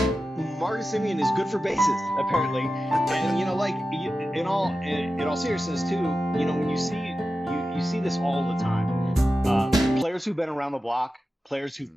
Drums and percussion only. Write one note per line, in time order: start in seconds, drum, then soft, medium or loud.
9.16 kick soft
9.16 shaker medium
9.44 shaker medium
9.59 shaker soft
9.73 kick soft
9.73 snare medium
9.73 shaker medium